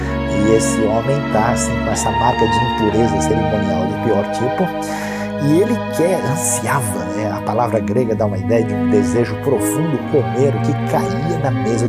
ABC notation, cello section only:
X:1
M:4/4
L:1/8
Q:1/4=60
K:G#m
V:1 name="Cello section" clef=bass
C,4 =D,2 ^D,2 | G,,6- G,, G, | B,3 D _B,3 ^B, |]